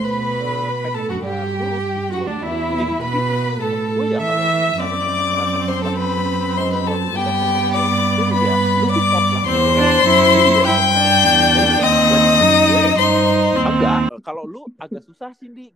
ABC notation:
X:1
M:4/4
L:1/16
Q:1/4=102
K:G
V:1 name="Violin"
b6 a f g6 f d | e4 b4 a4 e'4 | d'6 c' a b4 c' b a2 | g4 d'4 b4 d'4 |
c'8 g'8 | _e'8 c'4 z4 |]
V:2 name="Violin"
B6 A F G6 F D | E4 B4 A4 e4 | d6 c A B4 c B A2 | G4 d4 B4 d4 |
c8 g8 | _e8 c4 z4 |]
V:3 name="Viola"
B6 A F G6 F D | E4 B4 A4 e4 | C16 | B,16 |
C2 D2 E4 E2 D6 | C4 _E4 E4 C4 |]
V:4 name="Cello" clef=bass
B,,6 A,, F,, G,,6 F,, D,, | E,,4 B,,4 A,,4 E,4 | F,,16 | G,,16 |
E,,4 F,,4 G,,4 E,,4 | _E,,4 F,,4 G,,4 E,,4 |]